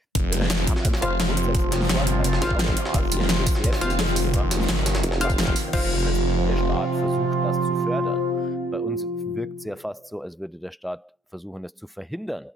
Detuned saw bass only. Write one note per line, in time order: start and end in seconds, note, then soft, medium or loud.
0.15 0.66 F1 loud
1.02 1.88 F1 loud
1.89 2.23 G1 loud
2.24 2.40 F1 loud
2.94 3.45 F1 loud
3.81 4.67 F1 loud
4.69 5.02 G1 loud
5.73 6.74 F1 loud